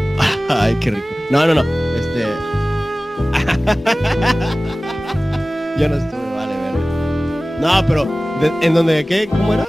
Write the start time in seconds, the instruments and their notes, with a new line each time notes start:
Already playing: fingered electric bass G1, grand piano E3 A3 C4 G4, tenor saxophone A4
0.28 tenor saxophone G4
0.60 fingered electric bass A1
0.94 tenor saxophone A4
1.54 fingered electric bass E1, grand piano E3 B3 D4 G#4
1.59 tenor saxophone B4
2.25 tenor saxophone G#4
2.39 muted fingered electric bass stroke
2.53 fingered electric bass G#1
3.17 fingered electric bass C2, grand piano E3 B3 D4 G#4
3.51 fingered electric bass B1
3.86 tenor saxophone B4
4.00 fingered electric bass G#1
4.14 fingered electric bass A1, grand piano E3 A3 B3 G4
4.23 grand piano C4
4.50 tenor saxophone A4
4.83 tenor saxophone G4
4.98 muted fingered electric bass stroke
5.14 fingered electric bass G1, tenor saxophone E4
5.78 fingered electric bass A1
6.12 tenor saxophone C4
6.72 fingered electric bass E1, grand piano E3 B3 D4 G#4, tenor saxophone D4
7.41 tenor saxophone E4
7.57 muted fingered electric bass stroke
7.72 fingered electric bass G#1
8.00 grand piano F3 A3, tenor saxophone E4
8.04 grand piano B3 G4, tenor saxophone F4
9.31 fingered electric bass A1, grand piano E3 G3 A3 C4, tonewheel organ A4 G5 C6 E6, string section C5 E5 G5
9.35 tenor saxophone E4, grand piano G4